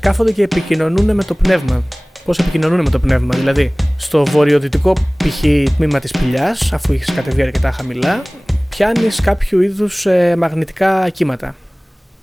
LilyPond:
\new DrumStaff \with { instrumentName = "Drums" } \drummode { \time 4/4 \tempo 4 = 128 <hh bd>8 hh8 <hh sn>8 hh8 <hh bd>8 hh8 <hh sn>8 <hh bd>8 | hh8 hh8 <hh sn>8 hh8 <hh bd>8 <hh bd>8 <hh sn>8 <hh bd>8 | <hh bd>8 hh8 <hh sn>8 hh8 <hh bd>8 <hh bd>8 <hh sn>8 <hh bd>8 | <hh bd>8 hh8 <hh sn>8 hh8 <hh bd>8 <hh bd>8 <hh sn>8 <hh bd>8 |
<hh bd>8 hh8 <hh sn>8 hh8 <hh bd>8 hh8 <hh sn>8 <hh bd>8 | }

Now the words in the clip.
κάθονται και επικοινωνούν με το πνεύμα πώς επικοινωνούν με το πνεύμα. Δηλαδή, στο βορειοδυτικό π.χ. τμήμα της πηλιά, αφού έχει κατεβεί αρκετά χαμηλά, πιάνεις κάποιο είδους ε, μαγνητικά κύματα.